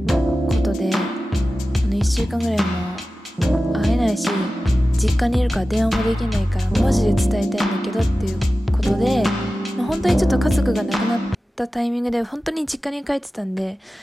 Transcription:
0.00 0.11 G3 medium
0.00 0.11 B3 medium
0.00 0.09 C4 medium
0.00 0.10 G4 medium
0.05 0.15 E3 medium
0.05 3.37 A3 medium
0.05 closed hi-hat medium
0.09 0.48 D2 loud
0.09 3.38 C4 medium
0.09 3.39 D4 medium
0.09 3.39 F4 medium
0.09 kick loud
0.09 shaker medium
0.13 3.41 E4 medium
0.50 kick medium
0.50 closed hi-hat medium
0.50 shaker soft
0.74 shaker soft
0.92 snare loud
0.92 clap medium
0.92 closed hi-hat medium
0.92 shaker medium
1.32 1.72 C2 medium
1.32 kick medium
1.32 closed hi-hat medium
1.32 shaker medium
1.60 shaker medium
1.75 kick medium
1.75 closed hi-hat medium
1.75 shaker medium
2.01 kick medium
2.17 2.81 E2 medium
2.17 closed hi-hat medium
2.17 shaker medium
2.40 closed hi-hat soft
2.40 shaker medium
2.58 snare loud
2.58 clap medium
2.58 closed hi-hat medium
2.58 shaker medium
2.98 closed hi-hat medium
2.98 shaker soft
3.25 closed hi-hat soft
3.25 shaker soft
3.38 6.70 F3 medium
3.38 6.71 A3 medium
3.38 kick loud
3.38 closed hi-hat medium
3.42 3.81 D2 loud
3.42 6.72 C4 medium
3.42 6.73 D4 medium
3.42 shaker medium
3.47 3.52 D#4 medium
3.53 6.77 E4 medium
3.83 kick medium
3.83 closed hi-hat medium
3.83 shaker soft
4.08 shaker medium
4.25 snare loud
4.25 clap medium
4.25 closed hi-hat medium
4.25 shaker medium
4.66 5.05 B1 loud
4.66 kick medium
4.66 closed hi-hat medium
4.66 shaker medium
4.94 shaker medium
5.08 kick medium
5.08 closed hi-hat medium
5.08 shaker medium
5.34 kick medium
5.50 5.90 C2 medium
5.50 closed hi-hat medium
5.50 shaker medium
5.73 closed hi-hat soft
5.73 shaker medium
5.91 6.31 A1 medium
5.91 snare loud
5.91 clap medium
5.91 closed hi-hat medium
5.91 shaker medium
6.32 6.73 F#1 medium
6.32 closed hi-hat medium
6.32 shaker soft
6.59 closed hi-hat soft
6.59 shaker medium
6.71 8.78 G3 medium
6.71 8.79 A3 medium
6.71 closed hi-hat medium
6.75 7.15 G1 loud
6.75 8.80 C4 medium
6.75 8.81 D4 medium
6.75 kick loud
6.75 shaker medium
6.80 8.82 F4 medium
7.17 kick medium
7.17 closed hi-hat medium
7.17 shaker soft
7.42 shaker medium
7.58 snare loud
7.58 clap medium
7.58 closed hi-hat medium
7.58 shaker medium
7.99 8.39 F1 medium
7.99 kick medium
7.99 closed hi-hat medium
7.99 shaker medium
8.27 shaker medium
8.41 kick medium
8.41 closed hi-hat medium
8.41 shaker medium
8.68 kick medium
8.82 9.47 A1 medium
8.82 10.04 G3 medium
8.82 10.09 A3 medium
8.82 10.09 C4 medium
8.82 10.10 D4 soft
8.82 closed hi-hat medium
8.82 shaker medium
8.87 10.10 G4 medium
9.07 closed hi-hat soft
9.07 shaker medium
9.25 snare loud
9.25 clap loud
9.25 closed hi-hat medium
9.25 shaker medium
9.65 closed hi-hat medium
9.65 shaker soft
9.92 closed hi-hat soft
9.92 shaker medium
10.05 10.48 C2 loud
10.05 11.35 G3 medium
10.05 11.35 B3 medium
10.05 kick medium
10.05 closed hi-hat medium
10.09 11.35 C4 medium
10.09 11.35 D4 medium
10.09 shaker medium
10.14 10.19 D#4 medium
10.20 11.35 E4 medium
10.51 kick medium
10.51 closed hi-hat medium
10.51 shaker soft
10.75 closed hi-hat soft
10.75 shaker soft
10.92 snare loud
10.92 clap medium
10.92 closed hi-hat medium
10.92 shaker medium

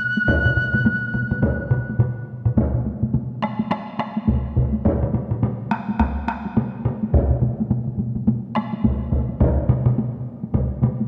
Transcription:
0.00 1.95 F#6 medium
0.17 taiko high soft
0.28 taiko medium
0.28 taiko low-mid medium
0.28 taiko mid medium
0.28 taiko high medium
0.45 taiko low-mid medium
0.45 taiko mid medium
0.56 taiko low-mid medium
0.56 taiko mid medium
0.73 taiko low-mid medium
0.73 taiko mid medium
0.73 taiko high soft
0.85 taiko low-mid medium
0.85 taiko mid medium
0.85 taiko high medium
1.14 taiko low-mid medium
1.14 taiko mid medium
1.14 taiko high soft
1.31 taiko low-mid medium
1.31 taiko mid medium
1.31 taiko high soft
1.42 taiko medium
1.42 taiko low-mid medium
1.42 taiko mid medium
1.42 taiko high medium
1.70 taiko low-mid medium
1.70 taiko mid medium
1.89 taiko high soft
1.99 taiko low-mid medium
1.99 taiko mid medium
2.45 taiko low-mid medium
2.45 taiko mid medium
2.56 taiko medium
2.56 taiko low-mid medium
2.56 taiko high medium
2.74 taiko low-mid medium
2.85 taiko low-mid medium
2.85 taiko high medium
3.03 taiko low-mid medium
3.03 taiko high medium
3.14 taiko low-mid medium
3.14 taiko high medium
3.42 taiko rim medium
3.42 taiko high soft
3.59 taiko high medium
3.71 taiko rim medium
3.71 taiko high medium
3.99 taiko rim medium
3.99 taiko high medium
4.16 taiko high soft
4.27 taiko medium
4.27 taiko low-mid medium
4.27 taiko high medium
4.56 taiko medium
4.56 taiko low-mid medium
4.74 taiko high medium
4.85 taiko medium
4.85 taiko mid medium
4.85 taiko high medium
5.03 taiko mid medium
5.13 taiko mid medium
5.13 taiko high soft
5.31 taiko mid medium
5.43 taiko mid loud
5.43 taiko high medium
5.71 taiko rim medium
5.71 taiko high soft
5.88 taiko high medium
5.99 taiko rim medium
5.99 taiko medium
5.99 taiko high medium
6.28 taiko rim medium
6.28 taiko high medium
6.45 taiko high medium
6.57 taiko mid medium
6.57 taiko high medium
6.85 taiko mid medium
6.85 taiko high medium
7.03 taiko high medium
7.13 taiko medium
7.13 taiko low-mid medium
7.13 taiko high medium
7.30 taiko low-mid medium
7.42 taiko low-mid loud
7.42 taiko high medium
7.60 taiko high medium
7.70 taiko low-mid medium
7.70 taiko high medium
7.87 taiko low-mid medium
7.98 taiko low-mid medium
7.98 taiko high medium
8.16 taiko low-mid medium
8.16 taiko high medium
8.27 taiko low-mid medium
8.27 taiko high medium
8.55 taiko rim medium
8.55 taiko high medium
8.73 taiko high medium
8.84 taiko medium
8.84 taiko low-mid medium
8.84 taiko high medium
9.12 taiko medium
9.12 taiko low-mid loud
9.12 taiko high soft
9.29 taiko high medium
9.40 taiko loud
9.40 taiko low-mid loud
9.40 taiko mid medium
9.40 taiko high medium
9.69 taiko low-mid medium
9.69 taiko mid loud
9.69 taiko high medium
9.86 taiko low-mid medium
9.86 taiko mid loud
9.86 taiko high medium
9.98 taiko high medium
10.43 taiko high medium
10.54 taiko medium
10.54 taiko low-mid medium
10.54 taiko mid medium
10.54 taiko high medium
10.82 taiko low-mid medium
10.82 taiko mid medium
10.82 taiko high medium
11.00 taiko high medium

